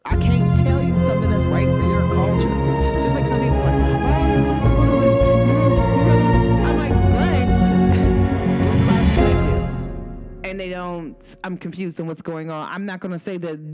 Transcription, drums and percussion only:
0.11 taiko
4.64 taiko
5.21 taiko
5.77 taiko
6.33 taiko
6.91 taiko
7.47 taiko
8.04 taiko
8.60 taiko low-mid
8.74 taiko mid
8.88 taiko high
9.03 taiko low
9.17 taiko

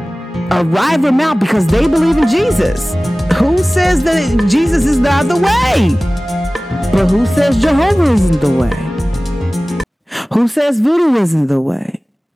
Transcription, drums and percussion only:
0.06 high bongo, cabasa
0.34 low conga, cabasa
0.49 low conga, cabasa
0.62 cabasa
0.89 cabasa
1.04 cabasa
1.16 cabasa
1.43 cabasa
1.57 high bongo, high conga, cabasa
1.69 kick, closed hi-hat, cabasa
1.84 closed hi-hat
1.96 closed hi-hat, cabasa
2.12 cabasa
2.22 cross-stick, high bongo, cabasa
2.39 low conga
2.50 mid tom, cabasa
2.65 kick, closed hi-hat, low conga, cabasa
2.77 closed hi-hat, cabasa
3.03 low conga, cabasa
3.19 kick, closed hi-hat, high conga, cabasa
3.31 cross-stick, closed hi-hat, cabasa
3.58 closed hi-hat, mid tom, high conga, cabasa
3.73 closed hi-hat, cabasa
3.85 kick, closed hi-hat, cabasa
4.00 closed hi-hat
4.12 closed hi-hat, cabasa
4.27 kick, mid tom, cabasa
4.39 cross-stick, high bongo, cabasa
4.66 kick, high conga, cabasa
4.81 closed hi-hat, low conga, cabasa
4.93 closed hi-hat, cabasa
5.08 high conga
5.21 cabasa
5.35 closed hi-hat, cabasa
5.47 cross-stick, closed hi-hat, cabasa
5.62 high conga
5.74 closed hi-hat, cabasa
5.89 closed hi-hat, mid tom, high bongo, cabasa
6.01 kick, closed hi-hat, cabasa
6.17 closed hi-hat
6.28 closed hi-hat, cabasa
6.45 cabasa
6.55 cross-stick, high bongo, cabasa
6.71 low conga
6.82 mid tom, cabasa
6.97 kick, closed hi-hat, low conga, cabasa
7.09 closed hi-hat, cabasa
7.36 low conga, cabasa
7.51 kick, closed hi-hat, high conga, cabasa
7.63 cross-stick, closed hi-hat, cabasa
7.90 closed hi-hat, mid tom, high conga, cabasa
8.06 closed hi-hat, cabasa
8.17 kick, closed hi-hat, cabasa
8.33 closed hi-hat
8.44 closed hi-hat, cabasa
8.60 kick, mid tom, cabasa
8.71 cross-stick, high bongo, cabasa
8.98 kick, high conga, cabasa
9.13 closed hi-hat, low conga, cabasa
9.26 closed hi-hat, cabasa
9.41 high conga
9.53 closed hi-hat, cabasa
9.68 closed hi-hat, cabasa
9.80 cross-stick, closed hi-hat

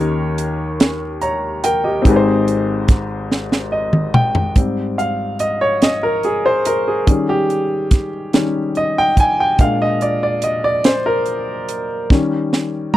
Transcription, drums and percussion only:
0.38 closed hi-hat
0.80 snare, closed hi-hat
1.21 closed hi-hat
1.64 closed hi-hat
2.05 kick, closed hi-hat
2.48 closed hi-hat
2.88 kick, snare, closed hi-hat
3.32 snare
3.52 snare
3.93 mid tom
4.14 mid tom
4.35 floor tom
4.56 kick, closed hi-hat
4.99 closed hi-hat
5.39 closed hi-hat
5.82 snare, closed hi-hat
6.23 closed hi-hat
6.65 closed hi-hat
7.07 kick, closed hi-hat
7.50 closed hi-hat
7.91 kick, snare, closed hi-hat
8.33 snare, closed hi-hat
8.75 closed hi-hat
9.17 kick, closed hi-hat
9.59 kick, closed hi-hat
10.01 closed hi-hat
10.42 closed hi-hat
10.84 snare, closed hi-hat
11.26 closed hi-hat
11.69 closed hi-hat
12.10 kick, snare
12.53 snare

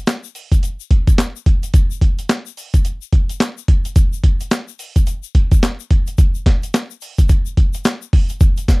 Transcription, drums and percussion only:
0.07 snare, clap, closed hi-hat, shaker
0.24 shaker
0.35 open hi-hat, shaker
0.52 kick, closed hi-hat, shaker
0.63 closed hi-hat, shaker
0.80 shaker
0.91 kick, closed hi-hat
1.07 kick, closed hi-hat, shaker
1.18 snare, clap, closed hi-hat, shaker
1.36 shaker
1.46 kick, closed hi-hat
1.63 closed hi-hat, shaker
1.74 kick, closed hi-hat, shaker
1.91 shaker
2.01 kick, closed hi-hat
2.19 closed hi-hat, shaker
2.29 snare, clap, closed hi-hat, shaker
2.46 shaker
2.57 open hi-hat, shaker
2.74 kick, closed hi-hat, shaker
2.85 closed hi-hat, shaker
3.02 shaker
3.12 kick, closed hi-hat
3.29 closed hi-hat, shaker
3.40 snare, clap, closed hi-hat, shaker
3.58 shaker
3.68 kick, closed hi-hat
3.85 closed hi-hat, shaker
3.96 kick, closed hi-hat, shaker
4.13 shaker
4.24 kick, closed hi-hat
4.41 closed hi-hat, shaker
4.51 snare, clap, closed hi-hat, shaker
4.68 shaker
4.79 open hi-hat, shaker
4.96 kick, closed hi-hat, shaker
5.07 closed hi-hat, shaker
5.23 shaker
5.35 kick, closed hi-hat
5.51 kick, closed hi-hat, shaker
5.63 snare, clap, closed hi-hat, shaker
5.80 shaker
5.90 kick, closed hi-hat
6.07 closed hi-hat, shaker
6.18 kick, closed hi-hat, shaker
6.35 shaker
6.46 kick, snare, closed hi-hat
6.63 closed hi-hat, shaker
6.74 snare, clap, closed hi-hat, shaker
6.91 shaker
7.01 open hi-hat, shaker
7.18 kick, closed hi-hat, shaker
7.29 kick, closed hi-hat, shaker
7.46 shaker
7.57 kick, closed hi-hat
7.74 closed hi-hat, shaker
7.85 snare, clap, closed hi-hat, shaker
8.02 shaker
8.13 kick, open hi-hat
8.29 closed hi-hat, shaker
8.41 kick, closed hi-hat, shaker
8.57 closed hi-hat, shaker
8.68 kick, snare, closed hi-hat, tambourine, shaker

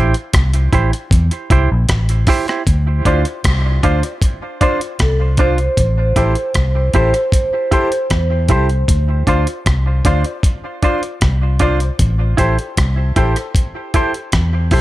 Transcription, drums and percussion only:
0.14 closed hi-hat
0.33 kick, cross-stick, closed hi-hat
0.54 closed hi-hat
0.73 kick, closed hi-hat
0.93 closed hi-hat
1.11 kick, closed hi-hat
1.31 closed hi-hat
1.50 kick, closed hi-hat
1.89 kick, cross-stick, closed hi-hat
2.09 closed hi-hat
2.27 kick, open hi-hat
2.48 cross-stick, closed hi-hat
2.67 kick, closed hi-hat
3.05 kick, closed hi-hat
3.25 closed hi-hat
3.44 kick, cross-stick, closed hi-hat
3.83 kick, closed hi-hat
4.03 closed hi-hat
4.22 kick, closed hi-hat
4.61 kick, closed hi-hat
4.81 closed hi-hat
4.99 kick, cross-stick, closed hi-hat
5.37 kick, closed hi-hat
5.58 closed hi-hat
5.77 kick, closed hi-hat
6.16 kick, closed hi-hat
6.35 closed hi-hat
6.54 kick, cross-stick, closed hi-hat
6.93 kick, closed hi-hat
7.14 closed hi-hat
7.32 kick, closed hi-hat
7.72 kick, closed hi-hat
7.92 closed hi-hat
8.10 kick, cross-stick, closed hi-hat
8.49 kick, closed hi-hat
8.69 closed hi-hat
8.88 kick, closed hi-hat
9.27 kick, closed hi-hat
9.47 closed hi-hat
9.66 kick, cross-stick, closed hi-hat
10.05 kick, closed hi-hat
10.24 closed hi-hat
10.43 kick, closed hi-hat
10.83 kick, closed hi-hat
11.03 closed hi-hat
11.21 kick, cross-stick, closed hi-hat
11.59 kick, closed hi-hat
11.80 closed hi-hat
11.99 kick, closed hi-hat
12.38 kick, closed hi-hat
12.59 closed hi-hat
12.77 kick, cross-stick, closed hi-hat
13.16 kick, closed hi-hat
13.36 closed hi-hat
13.55 kick, closed hi-hat
13.94 kick, closed hi-hat
14.14 closed hi-hat
14.32 kick, cross-stick, closed hi-hat
14.71 kick, open hi-hat

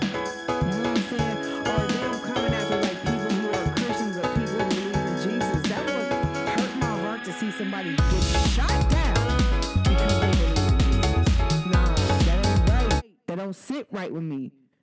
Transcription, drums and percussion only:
0.02 snare, tambourine
0.14 tambourine
0.26 tambourine
0.38 tambourine
0.49 tambourine
0.61 tambourine, high conga
0.72 tambourine
0.84 tambourine
0.95 snare, tambourine
1.08 tambourine
1.19 tambourine, high conga
1.31 tambourine
1.43 tambourine
1.55 tambourine
1.65 tambourine
1.77 tambourine, high conga
1.89 snare, tambourine
2.02 tambourine
2.13 tambourine
2.24 tambourine
2.36 tambourine
2.48 tambourine, high conga
2.60 tambourine
2.72 tambourine
2.82 snare, tambourine
2.96 tambourine
3.06 tambourine, high conga
3.19 tambourine
3.29 snare, tambourine
3.42 tambourine
3.54 tambourine
3.65 tambourine, high conga
3.77 snare, tambourine
3.89 tambourine
3.99 tambourine
4.13 tambourine
4.24 tambourine
4.35 tambourine, high conga
4.46 tambourine
4.59 tambourine
4.71 snare, tambourine
4.83 tambourine
4.93 tambourine, high conga
5.07 tambourine
5.17 tambourine
5.30 tambourine
5.41 tambourine
5.53 tambourine, high conga
5.64 snare, tambourine
5.76 tambourine
5.88 tambourine
6.00 tambourine
6.11 tambourine
6.23 tambourine, high conga
6.35 tambourine
6.46 tambourine
6.58 snare, tambourine
6.70 tambourine
6.82 tambourine, high conga
6.94 tambourine
7.98 kick, closed hi-hat, crash
8.11 closed hi-hat
8.22 open hi-hat
8.45 kick, snare, closed hi-hat
8.69 closed hi-hat, open hi-hat
8.81 kick, closed hi-hat
8.92 kick, closed hi-hat
9.05 closed hi-hat
9.16 closed hi-hat, open hi-hat
9.28 snare
9.39 kick, snare, closed hi-hat
9.52 snare
9.62 closed hi-hat, open hi-hat
9.85 kick, closed hi-hat
9.98 closed hi-hat
10.09 closed hi-hat, open hi-hat
10.33 kick, snare, closed hi-hat
10.46 snare
10.56 closed hi-hat, open hi-hat
10.69 kick, closed hi-hat
10.80 kick, snare, closed hi-hat
10.92 closed hi-hat
11.03 snare, closed hi-hat, open hi-hat
11.27 kick, snare, closed hi-hat
11.38 closed hi-hat
11.50 closed hi-hat, open hi-hat
11.73 kick, closed hi-hat
11.86 closed hi-hat
11.97 open hi-hat
12.20 kick, snare, closed hi-hat
12.43 closed hi-hat, open hi-hat
12.56 kick, closed hi-hat
12.67 kick, closed hi-hat
12.80 closed hi-hat
12.91 closed hi-hat, open hi-hat

